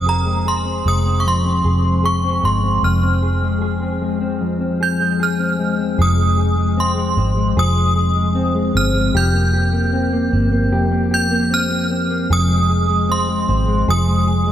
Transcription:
Already playing: F1 F2 C4
0.06 G#4 A#5
0.26 G#3
0.46 G#4 C6
0.65 C4
0.86 F1 G#3 D#6
1.05 C4
1.20 C#6
1.25 F2 C6
1.45 C4
1.64 F1 G#4
1.85 G#3
2.04 G#4 C#6
2.24 C4
2.43 G1 G#3 C6
2.64 C4
2.83 F1 F2 F6
3.03 C4
3.22 G#4
3.42 G#3
3.62 G#4
3.82 C4
4.02 G#3
4.21 C4
4.41 F2
4.61 C4
4.81 G#4 G6
5.00 G#3
5.20 G#4 F6
5.40 C4
5.59 G#3
5.79 C4
5.98 F1 F2 G#4 D#6
6.18 G#3
6.38 G#4
6.57 G#3
6.77 C4 C6
6.97 G#3
7.17 G#1 C4
7.37 G#3
7.56 F1 F2 G#4 D#6
7.76 G#3
7.96 G#4
8.15 G#3
8.35 C4
8.55 G#3
8.74 G1 C4 F6
8.94 G#3
9.14 F1 F2 G4 G6
9.34 A#3
9.53 G4
9.73 A#3
9.93 C4
10.13 A#3
10.32 G1 C4
10.52 A#3
10.72 F1 F2 G4
10.91 A#3
11.11 G4 G6
11.31 A#3
11.51 C4 F6
11.71 A#3
11.91 C4
12.10 A#3
12.30 F1 F2 G#4 D#6
12.50 G#3
12.69 G#4
12.89 G#3
13.09 C4 C6
13.29 G#3
13.49 G#1 C4
13.68 G#3
13.88 F1 F2 G#4 D#6
14.08 G#3
14.27 G#4
14.47 G#3

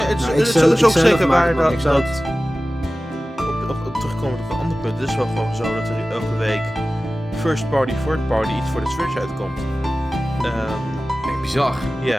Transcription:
Already playing: C2 C3 E4 G4 C5 E5 G5
0.00 C2 E3 G3 C4 E4 G4 E5 A5
0.29 C2 C4 E4 G4 E5
0.55 C2 C3 E3 G3 C4 E4 G4 E5 G5
0.84 G3 C4 E4 G4 E5 G5
1.12 C2 C3 E3 G3 C4 E4 G4 E5
1.41 G3 C4 E4 G4 E5
1.69 C2 C3 E3 G3 C4 E4 G4 E5
1.97 G3 C4 E4 G4 E5
2.25 C2 E3 G3 C4 E4 G4 E5 G5
2.54 C2 C4 E4 G4 E5
2.81 E2 C3 E3 G3 C4 E4 G4 E5
3.10 C4 E4 G4 E5
3.14 G3
3.38 A1 A2 E3 A3 D4 E4 A4 D5 E5 A5 D6
3.67 A3 D4 E4 A4 G5
3.95 A1 A2 E3 A3 D4 E4 A4 E5 B5
4.23 A3 D4 E4 A4 E5
4.51 A1 E3 A3 D4 E4 A4 E5 A5
4.79 A1 D4 E4 A4 E5
5.07 A1 A2 E3 A3 D4 E4 A4 E5 G5
5.34 A3 D4 E4 A4 E5 G5
5.63 A1 A2 E3 A3 D4 E4 A4 E5
5.91 A3 D4 E4 A4 E5
6.19 A1 A2 E3 A3 D4 E4 A4 E5
6.47 A3 D4 E4 A4 E5
6.75 A1 E3 A3 D4 E4 A4 E5 G5
6.79 E4
7.03 A1 D4 E4 A4 E5
7.31 A1 A2 E3 A3 D4 E4 A4 E5
7.59 D4 E4 A4 E5
7.64 A3
7.87 C2 C3 E3 G3 C4 E4 G4 C5 E5 G5
7.91 E4
8.15 C4 E4 G4 E5
8.20 G3
8.44 C2 C3 E3 G3 C4 E4 G4 E5 A5
8.73 G3 C4 E4 G4 E5
8.86 B5
9.00 C2 E3 G3 C4 E4 G4 F#5 C6
9.28 C2 C4 E4 G4 E5
9.56 C2 C3 E3 G3 C4 E4 G4 E5
9.84 G3 C4 E4 G4 E5 A5
10.12 C2 C3 E3 G3 C4 E4 G4 E5 G5
10.40 G3 C4 E4 G4 B5
10.68 C2 C3 E3 G3 C4 E4 G4 E5 A5
10.97 G3 C4 E4 G4 E5
11.09 B5
11.24 C2 E3 G3 C4 E4 G4 E5 C6
11.28 E4
11.52 C2 C4 E4 G4 E5
11.81 B1 C3 E3 G3 C4 E4 G4 E5
12.08 C4 E4 G4

